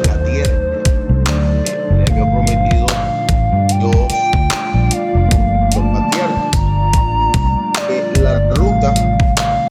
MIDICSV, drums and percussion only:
0, 0, Header, 1, 2, 480
1, 0, Start_track
1, 0, Key_signature, -2, "minor"
1, 0, Tempo, 810811
1, 1226, Time_signature, 4, 2, 24, 8
1, 5732, End_track
2, 0, Start_track
2, 0, Title_t, "Drums"
2, 25, Note_on_c, 9, 36, 89
2, 26, Note_on_c, 9, 42, 80
2, 85, Note_off_c, 9, 36, 0
2, 85, Note_off_c, 9, 42, 0
2, 265, Note_on_c, 9, 36, 75
2, 265, Note_on_c, 9, 42, 63
2, 324, Note_off_c, 9, 42, 0
2, 325, Note_off_c, 9, 36, 0
2, 505, Note_on_c, 9, 42, 61
2, 506, Note_on_c, 9, 36, 79
2, 564, Note_off_c, 9, 42, 0
2, 565, Note_off_c, 9, 36, 0
2, 744, Note_on_c, 9, 42, 70
2, 748, Note_on_c, 9, 39, 113
2, 804, Note_off_c, 9, 42, 0
2, 808, Note_off_c, 9, 39, 0
2, 986, Note_on_c, 9, 42, 64
2, 1045, Note_off_c, 9, 42, 0
2, 1225, Note_on_c, 9, 36, 118
2, 1225, Note_on_c, 9, 42, 69
2, 1284, Note_off_c, 9, 36, 0
2, 1284, Note_off_c, 9, 42, 0
2, 1464, Note_on_c, 9, 42, 67
2, 1523, Note_off_c, 9, 42, 0
2, 1604, Note_on_c, 9, 36, 88
2, 1664, Note_off_c, 9, 36, 0
2, 1706, Note_on_c, 9, 42, 62
2, 1711, Note_on_c, 9, 39, 117
2, 1765, Note_off_c, 9, 42, 0
2, 1770, Note_off_c, 9, 39, 0
2, 1945, Note_on_c, 9, 36, 89
2, 1947, Note_on_c, 9, 42, 80
2, 2005, Note_off_c, 9, 36, 0
2, 2006, Note_off_c, 9, 42, 0
2, 2186, Note_on_c, 9, 42, 59
2, 2245, Note_off_c, 9, 42, 0
2, 2325, Note_on_c, 9, 36, 90
2, 2384, Note_off_c, 9, 36, 0
2, 2425, Note_on_c, 9, 42, 57
2, 2484, Note_off_c, 9, 42, 0
2, 2564, Note_on_c, 9, 36, 81
2, 2623, Note_off_c, 9, 36, 0
2, 2664, Note_on_c, 9, 42, 70
2, 2668, Note_on_c, 9, 39, 115
2, 2723, Note_off_c, 9, 42, 0
2, 2727, Note_off_c, 9, 39, 0
2, 2906, Note_on_c, 9, 42, 67
2, 2966, Note_off_c, 9, 42, 0
2, 3144, Note_on_c, 9, 42, 71
2, 3145, Note_on_c, 9, 36, 121
2, 3204, Note_off_c, 9, 36, 0
2, 3204, Note_off_c, 9, 42, 0
2, 3384, Note_on_c, 9, 42, 70
2, 3443, Note_off_c, 9, 42, 0
2, 3625, Note_on_c, 9, 42, 65
2, 3630, Note_on_c, 9, 39, 112
2, 3684, Note_off_c, 9, 42, 0
2, 3689, Note_off_c, 9, 39, 0
2, 3865, Note_on_c, 9, 36, 90
2, 3866, Note_on_c, 9, 42, 80
2, 3924, Note_off_c, 9, 36, 0
2, 3925, Note_off_c, 9, 42, 0
2, 4105, Note_on_c, 9, 36, 82
2, 4105, Note_on_c, 9, 42, 62
2, 4164, Note_off_c, 9, 36, 0
2, 4164, Note_off_c, 9, 42, 0
2, 4345, Note_on_c, 9, 36, 81
2, 4345, Note_on_c, 9, 42, 60
2, 4404, Note_off_c, 9, 36, 0
2, 4404, Note_off_c, 9, 42, 0
2, 4585, Note_on_c, 9, 42, 74
2, 4589, Note_on_c, 9, 39, 112
2, 4644, Note_off_c, 9, 42, 0
2, 4648, Note_off_c, 9, 39, 0
2, 4825, Note_on_c, 9, 36, 89
2, 4827, Note_on_c, 9, 42, 68
2, 4885, Note_off_c, 9, 36, 0
2, 4886, Note_off_c, 9, 42, 0
2, 5065, Note_on_c, 9, 36, 122
2, 5066, Note_on_c, 9, 42, 73
2, 5125, Note_off_c, 9, 36, 0
2, 5125, Note_off_c, 9, 42, 0
2, 5304, Note_on_c, 9, 42, 70
2, 5363, Note_off_c, 9, 42, 0
2, 5445, Note_on_c, 9, 36, 92
2, 5504, Note_off_c, 9, 36, 0
2, 5546, Note_on_c, 9, 42, 64
2, 5551, Note_on_c, 9, 39, 118
2, 5605, Note_off_c, 9, 42, 0
2, 5610, Note_off_c, 9, 39, 0
2, 5732, End_track
0, 0, End_of_file